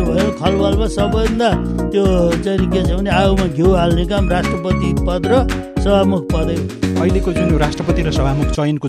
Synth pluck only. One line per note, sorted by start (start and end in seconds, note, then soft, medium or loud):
0.06 0.47 A#3 medium
0.06 0.47 C#4 medium
0.06 0.47 D#4 medium
0.06 0.47 F#4 medium
0.06 0.47 C#5 medium
0.59 0.69 A#3 medium
0.59 0.69 C#4 medium
0.59 0.69 D#4 medium
0.59 0.69 F#4 medium
0.59 0.69 C#5 medium
0.72 1.03 D#4 medium
0.72 1.03 F4 medium
0.72 1.03 A#4 loud
1.12 1.43 D#4 medium
1.12 1.43 F4 medium
1.12 1.43 A#4 medium
1.52 1.72 D#4 medium
1.52 1.73 F4 medium
1.52 1.73 A#4 loud
1.78 2.09 D#4 loud
1.78 2.09 F4 medium
1.78 2.10 A#4 loud
2.18 2.59 D#4 medium
2.18 2.59 F4 medium
2.18 2.60 G#4 medium
2.71 2.81 D#4 medium
2.71 2.82 F4 medium
2.71 2.82 C#5 loud
2.84 3.15 C#4 medium
2.84 3.15 F4 medium
2.84 3.16 G#4 loud
3.24 3.55 C#4 medium
3.24 3.55 F4 medium
3.24 3.55 B4 medium
3.64 3.85 C#4 loud
3.64 3.85 F4 medium
3.64 3.85 G#4 loud
3.90 4.21 C#4 medium
3.90 4.22 F4 medium
3.90 4.22 G#4 loud
4.30 4.72 C#4 medium
4.30 4.72 F4 medium
4.30 4.72 G#4 medium
4.83 4.94 C#4 medium
4.83 4.94 F4 medium
4.83 4.94 G#4 medium
4.96 5.28 C#4 medium
4.96 5.28 F#4 medium
4.96 5.28 A#4 loud
5.36 5.67 C#4 medium
5.36 5.68 F#4 medium
5.36 5.68 C#5 medium
5.76 5.97 C#4 medium
5.76 5.97 F#4 medium
5.76 5.97 G#4 loud
6.03 6.34 C#4 medium
6.03 6.34 F#4 medium
6.03 6.34 A#4 loud
6.43 6.84 C#4 medium
6.43 6.84 F#4 medium
6.43 6.84 G#4 medium
6.96 7.06 C#4 medium
6.96 7.06 F#4 medium
6.96 7.06 A#4 loud
7.09 7.40 C#4 medium
7.09 7.40 D#4 medium
7.09 7.40 F#4 medium
7.09 7.40 A#4 medium
7.09 7.40 D#5 loud
7.49 7.80 C#4 medium
7.49 7.80 D#4 medium
7.49 7.80 F#4 medium
7.49 7.80 A#4 medium
7.49 7.80 D#5 medium
7.89 8.09 C#4 loud
7.89 8.10 D#4 medium
7.89 8.10 F#4 medium
7.89 8.10 A#4 medium
7.89 8.10 C#5 loud
8.15 8.46 C#4 medium
8.15 8.46 D#4 medium
8.15 8.46 F#4 medium
8.15 8.47 A#4 medium
8.15 8.47 D#5 loud